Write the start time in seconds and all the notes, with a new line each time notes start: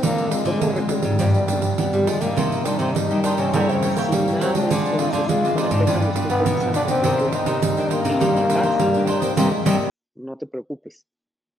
0.03 D3 G#3 A#3 C4 F4, pandeiro
0.18 pandeiro
0.31 G#3 C4 F4, pandeiro
0.45 D3, pandeiro
0.61 D3 G#3, pandeiro
0.76 G#3 C4 F4, pandeiro
0.89 G3, pandeiro
1.03 G#2, pandeiro
1.19 G2 F3 B3 D4, pandeiro
1.34 pandeiro
1.48 F3 B3 D4, pandeiro
1.62 pandeiro
1.78 D3 B3, pandeiro
1.93 F3 G3 B3 D4, pandeiro
2.07 F3 G#3, pandeiro
2.21 D3 G3 A#3 D#4, pandeiro
2.36 C3 D#4 A#4 C5 D#5, pandeiro
2.52 pandeiro
2.65 G3 A#3 D4 D#4 A#4 C5 D#5, pandeiro
2.79 C3 C4 D#4 A#4 C5 D#5, pandeiro
2.95 G2 G3 D#4, pandeiro
3.10 G3 A#3 D#4 A#4 C5 D#5, pandeiro
3.23 D4 D#4 A#4 C5 D#5, pandeiro
3.37 C3 C#4 C5 D#5, pandeiro
3.42 A#4
3.53 C#3 G3 A#3 E4 A#4 C#5 G5, pandeiro
3.69 C4 A#4 C#5 G5, pandeiro
3.83 G3 A#3 E4 A#4 C#5 G5, pandeiro
3.96 A#3 E4 A#4 C#5 G5, pandeiro
4.12 C#3 G3, pandeiro
4.28 G3 A#3 E4, pandeiro
4.41 C4 E4 A#4 C#5 G5, pandeiro
4.55 G#3 C4 D4 F4 A#4 C#5 G5, pandeiro
4.70 D3 F4 G#4 C5 D5, pandeiro
4.86 pandeiro
4.99 G#3 C4 F4 G#4 C5 D5, pandeiro
5.12 D3 D4 F4 G#4 C5 D5, pandeiro
5.29 D3 G#3 F4, pandeiro
5.43 G#3 C4 F4 G#4 C5 D5, pandeiro
5.57 D#4 F4 G#4 C5 D5, pandeiro
5.71 G#2 D4 G#4 C5 D5, pandeiro
5.87 G2 F3 B3 D4 F4 G4 B4 D5, pandeiro
6.02 G4 B4 D5, pandeiro
6.15 F3 B3 D4 F4 G4 B4 D5, pandeiro
6.30 B3 F4 G4 B4 D5, pandeiro
6.45 B2 D3, pandeiro
6.60 F3 B3 D4, pandeiro
6.74 D4 F4 G4 B4 D5, pandeiro
6.87 D#3 A#3 C4 D4 G4 B4 D5, pandeiro
7.03 C3 D#4 A#4 C5 D#5, pandeiro
7.19 pandeiro
7.31 D#3 A#3 D4 D#4 A#4 C5 D#5, pandeiro
7.46 C3 D#4 A#4 C5 D#5, pandeiro
7.62 G2 G3, pandeiro
7.77 D#3 A#3 D4 A#4 C5 D#5, pandeiro
7.90 A#3 D#4 A#4 C5 D#5, pandeiro
8.05 C3 A#4 C5 D#5, pandeiro
8.20 C3 D#3 G3 A#3 D4 D#4 A#4 C5 D#5, pandeiro
8.36 A#4 C5 D#5, pandeiro
8.49 D#3 A#3 D4 D#4 A#4 C5 D#5, pandeiro
8.63 D#4 A#4 C5 D#5, pandeiro
8.79 G2 G3, pandeiro
8.94 D#3 A#3 D4, pandeiro
9.06 D4 D#4 A#4 C5 D#5, pandeiro
9.20 D#3 A#3 C4 D4 A#4 C5 D#5, pandeiro
9.36 C3 G3 A#3 C4 A#4 C5 D#5, pandeiro
9.50 G#3
9.65 C3 G3 A#3 C4 A#4 C5 D#5, pandeiro